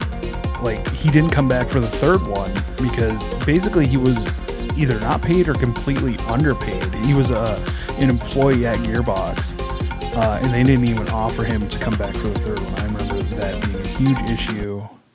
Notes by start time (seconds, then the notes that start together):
Already playing: F3 F4 A#4 C5 F5
0.01 kick, clap, closed hi-hat, cabasa, high woodblock
0.12 F1 A#3 F5, closed hi-hat
0.22 F1 D#4 F4, open hi-hat, cabasa
0.33 F1, closed hi-hat, cabasa, high woodblock
0.44 C4 F4, kick, closed hi-hat, cabasa
0.55 F1, closed hi-hat, high woodblock
0.65 F1 F4, open hi-hat, cabasa
0.75 F1, closed hi-hat, cabasa
0.86 F4, kick, clap, closed hi-hat, cabasa, high woodblock
0.97 F1, closed hi-hat
1.08 D#1 C4 D#4 G4, open hi-hat, cabasa, high woodblock
1.18 F1 C4 F4, closed hi-hat, cabasa
1.29 F4, kick, closed hi-hat, cabasa
1.40 F1 C4, closed hi-hat, high woodblock
1.50 F1 F4, open hi-hat, cabasa
1.61 F1 C#4 G#4, closed hi-hat, cabasa, high woodblock
1.72 F5, kick, clap, closed hi-hat, cabasa
1.82 F1 A#3 D#4 F4, snare, closed hi-hat
1.93 F1 A#3 G4, snare, open hi-hat, cabasa, high woodblock
2.03 F1, snare, closed hi-hat, cabasa
2.14 F3 C4 F4, kick, closed hi-hat, cabasa
2.25 F1, closed hi-hat
2.35 F1 F4, open hi-hat, ride, cabasa, high woodblock
2.46 F1, closed hi-hat, cabasa
2.57 F4, kick, clap, closed hi-hat, cabasa, high woodblock
2.67 G#1, closed hi-hat
2.78 G#1 C4 G4, open hi-hat, ride, cabasa
2.89 G#1 F4, closed hi-hat, cabasa, high woodblock
2.99 C4 F4, kick, closed hi-hat, cabasa
3.10 F1 C4, closed hi-hat, high woodblock
3.21 F1 C4 G#4, open hi-hat, ride, cabasa
3.30 F1 A#3 C5, closed hi-hat, cabasa
3.41 kick, clap, closed hi-hat, cabasa, high woodblock
3.52 F1 C4 F5, closed hi-hat
3.63 F1 F4, open hi-hat, ride, cabasa, high woodblock
3.74 F1, closed hi-hat, cabasa
3.84 A#3 F4, kick, closed hi-hat, cabasa
3.95 F1, closed hi-hat, high woodblock
4.05 F1 F4, open hi-hat, ride, cabasa
4.16 F1, closed hi-hat, cabasa, high woodblock
4.27 F4, kick, clap, closed hi-hat, cabasa
4.38 F1 F4, closed hi-hat
4.48 D#1 A#3 G4, open hi-hat, ride, cabasa, high woodblock
4.59 F1 F4, closed hi-hat, cabasa
4.69 F4, kick, closed hi-hat, cabasa, high woodblock
4.80 F1 A#3, closed hi-hat
4.90 F1 G#4, open hi-hat, ride, cabasa
5.01 F1 G#3 F4 C5, closed hi-hat, cabasa, high woodblock
5.12 kick, clap, closed hi-hat, cabasa
5.23 G#1 A#3 F5, closed hi-hat, high woodblock
5.33 G#1 F4, open hi-hat, ride, cabasa
5.44 G#1, closed hi-hat, cabasa
5.55 C4 F4, kick, closed hi-hat, cabasa, high woodblock
5.65 F1, closed hi-hat
5.76 F1 F4, open hi-hat, ride, cabasa, high woodblock
5.87 F1, closed hi-hat, cabasa
5.97 F4, kick, clap, closed hi-hat, cabasa
6.08 G#1, closed hi-hat, high woodblock
6.18 G#1 C4 G4, open hi-hat, ride, cabasa
6.28 G#1 F4, closed hi-hat, cabasa, high woodblock
6.40 C4 F4, kick, closed hi-hat, cabasa
6.50 F1 C4, closed hi-hat
6.61 F1 C4 G#4, open hi-hat, ride, cabasa, high woodblock
6.71 F1 A#3 C5, closed hi-hat, cabasa
6.81 kick, clap, closed hi-hat, cabasa, high woodblock
6.93 F1 C4 F5, closed hi-hat
7.04 F1 D#4 F4, open hi-hat, ride, cabasa
7.14 F1, closed hi-hat, cabasa, high woodblock
7.25 C4 F4, kick, closed hi-hat, cabasa
7.35 F1, closed hi-hat, high woodblock
7.46 F1 F4, open hi-hat, ride, cabasa
7.56 F1, closed hi-hat, cabasa
7.67 F4, kick, clap, closed hi-hat, cabasa, high woodblock
7.78 F1, closed hi-hat
7.89 D#1 C4 D#4 G4, open hi-hat, ride, cabasa, high woodblock
7.99 F1 C4 F4, closed hi-hat, cabasa
8.10 F4, kick, closed hi-hat, cabasa
8.21 F1 G#3, closed hi-hat, high woodblock
8.31 F1 D#4, open hi-hat, ride, cabasa
8.42 F1 F3 G5, closed hi-hat, cabasa, high woodblock
8.52 kick, clap, closed hi-hat, cabasa
8.63 G#1 F3 A#3 G#4, closed hi-hat
8.74 G#1 A#3 F4, open hi-hat, ride, cabasa, high woodblock
8.84 G#1, closed hi-hat, cabasa
8.94 C4 F4, kick, closed hi-hat, cabasa
9.06 F1, closed hi-hat
9.16 F1 F4, open hi-hat, ride, cabasa, high woodblock
9.26 F1, closed hi-hat, cabasa
9.38 F4, kick, clap, closed hi-hat, cabasa, high woodblock
9.48 G#1, closed hi-hat
9.59 G#1 C4 G4, open hi-hat, ride, cabasa
9.69 G#1 G4, closed hi-hat, cabasa, high woodblock
9.80 C4 F4, kick, closed hi-hat, cabasa
9.91 F1 C4, closed hi-hat, high woodblock
10.01 F1 C4 G#4, open hi-hat, ride, cabasa
10.12 F1 A#3 C5, closed hi-hat, cabasa
10.22 kick, clap, closed hi-hat, cabasa, high woodblock
10.33 F1 C4 F5, closed hi-hat
10.44 F1 F4, open hi-hat, ride, cabasa, high woodblock
10.55 F1, closed hi-hat, cabasa
10.65 A#3 F4, kick, closed hi-hat, cabasa
10.76 F1, closed hi-hat, high woodblock
10.86 F1 F4, open hi-hat, ride, cabasa
10.97 F1, closed hi-hat, cabasa, high woodblock
11.07 F4, kick, clap, closed hi-hat, cabasa
11.18 F1 F4, closed hi-hat
11.29 D#1 A#3 G4, open hi-hat, ride, cabasa, high woodblock
11.39 F1 G4, closed hi-hat, cabasa
11.50 F4, kick, closed hi-hat, cabasa, high woodblock
11.61 F1 A#3, closed hi-hat
11.71 F1 G#4, open hi-hat, ride, cabasa
11.82 F1 G#3 F4 C5, closed hi-hat, cabasa, high woodblock
11.93 kick, clap, closed hi-hat, cabasa
12.04 G#1 A#3 F5, closed hi-hat, high woodblock
12.14 G#1 F4, open hi-hat, ride, cabasa
12.25 G#1, closed hi-hat, cabasa
12.35 A#3 F4, kick, closed hi-hat, cabasa, high woodblock
12.46 F1, closed hi-hat
12.57 F1 F4, open hi-hat, ride, cabasa, high woodblock
12.67 F1, closed hi-hat, cabasa
12.78 F4, kick, clap, closed hi-hat, cabasa
12.89 G#1, closed hi-hat, high woodblock
12.99 G#1 A#3 G4, open hi-hat, ride, cabasa
13.10 G#1 G4, closed hi-hat, cabasa, high woodblock
13.20 C4 F4, kick, closed hi-hat, cabasa
13.31 F1 A#3, closed hi-hat
13.41 F1 C4 G#4, open hi-hat, ride, cabasa, high woodblock
13.52 F1 G#3 C5, closed hi-hat, cabasa
13.63 kick, clap, closed hi-hat, cabasa, high woodblock
13.74 F1 A#3 F5, closed hi-hat
13.84 F1 D#4 F4, open hi-hat, ride, cabasa
13.95 F1, closed hi-hat, cabasa, high woodblock
14.06 C4 F4, closed hi-hat, cabasa
14.16 F1, closed hi-hat, high woodblock
14.27 F1 F4, open hi-hat, ride, cabasa
14.38 F1, closed hi-hat, cabasa
14.48 F4, clap, closed hi-hat, cabasa, high woodblock
14.59 F1, closed hi-hat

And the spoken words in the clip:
like he didn't come back for the third one because basically he was either not paid or completely underpaid. He was a an employee at Gearbox, uh, and they didn't even offer him to come back for the third one. I remember that being a huge issue,